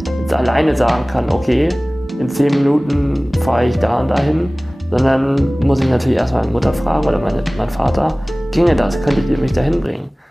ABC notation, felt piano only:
X:1
M:4/4
L:1/16
Q:"Swing 16ths" 1/4=73
K:Ddor
V:1 name="Felt piano"
c2 d2 z2 c z A3 A4- A | B2 d6 z2 B z4 z | c2 d2 z2 c z A3 A4- A |]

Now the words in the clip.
jetzt alleine sagen kann, okay, in zehn Minuten fahre ich da und dahin, sondern muss ich natürlich erstmal meine Mutter fragen oder meine, mein Vater, ginge das, könntet ihr mich dahin bringen?